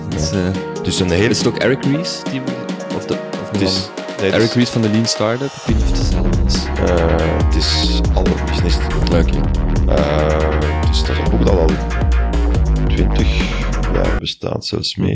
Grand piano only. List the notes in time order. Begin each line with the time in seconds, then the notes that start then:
0.23 C#5
0.54 A#4
0.76 G#4
1.08 G#4
1.40 G#4
1.94 C#5
2.26 D#5
2.47 C#5
2.80 C#5
3.12 D#5
3.33 C#5
3.66 C#5
3.97 D#5
4.19 C#5
4.40 D#5
4.62 C#5
4.83 D#5
5.05 D#5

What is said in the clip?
Dus, ja. dus een heel... Is het ook Eric Ries die hem, of de, of is, nee, Eric is, Ries van de Lean Startup, ik weet niet of het dezelfde is. het is alle Ries. Oké. Okay. dus dat is een boek dat al 20 jaar bestaat, zelfs meer.